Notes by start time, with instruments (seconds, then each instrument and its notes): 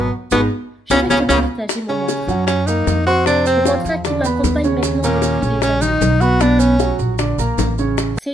Already playing: trombone B2, tenor saxophone B3
0.31 upright bass G#1, trombone B2, grand piano G#3 B3 D#4, tenor saxophone B3, high bongo, maracas
0.90 upright bass C#2, trombone C#3, grand piano B3 C#4 F4, tenor saxophone C#4, high bongo, maracas
1.10 upright bass C#2, trombone C#3, grand piano B3 C#4 F4, tenor saxophone C#4, high bongo, maracas
1.29 upright bass C#2, trombone C#3, grand piano B3 C#4 F4, tenor saxophone C#4, high bongo, maracas
1.69 high bongo, maracas
1.89 grand piano C#3 C#4 C#5, tenor saxophone C#4, high bongo
2.09 high bongo, maracas
2.27 upright bass F#2, grand piano F#3 F#4 F#5, maracas
2.47 tenor saxophone C#4, high bongo, maracas
2.67 grand piano A#3 A#4 A#5, tenor saxophone D#4, high bongo, maracas
2.87 upright bass F2, high bongo, low bongo, maracas
3.06 grand piano C4 C5 C6, tenor saxophone F#4, high bongo, maracas
3.26 grand piano C3 C4 C5, tenor saxophone D4, high bongo, maracas
3.46 tenor saxophone C4, high bongo, maracas
3.65 grand piano F3 F4 F5, high bongo, maracas
3.85 upright bass E2, maracas
4.05 grand piano D3 D4 D5, high bongo, maracas
4.24 grand piano B3 B4 B5, high bongo, maracas
4.44 upright bass D#2, high bongo, low bongo, maracas
4.64 grand piano C#3 C#4 C#5, high bongo, maracas
4.83 high bongo, maracas
5.03 grand piano A#2 A#3 A#4, tenor saxophone C#4, high bongo, maracas
5.22 high bongo, maracas
5.42 upright bass A#1, grand piano C#3 C#4 C#5, maracas
5.62 tenor saxophone C#4, high bongo, maracas
5.82 grand piano D#3 D#4 D#5, tenor saxophone D#4, high bongo, maracas
6.01 upright bass B1, high bongo, low bongo, maracas
6.20 grand piano B3 B4 B5, tenor saxophone F#4, high bongo, maracas
6.40 grand piano B2 B3 B4, tenor saxophone D4, high bongo, maracas
6.59 tenor saxophone C#4, high bongo, maracas
6.80 grand piano F#3 F#4 F#5, high bongo, maracas
6.99 upright bass A#1, maracas
7.19 grand piano D3 D4 D5, high bongo, maracas
7.38 upright bass A#1, grand piano A#3 A#4 A#5, high bongo, maracas
7.58 upright bass A1, high bongo, low bongo, maracas
7.78 grand piano C#3 C#4 C#5, high bongo, maracas
7.98 high bongo, maracas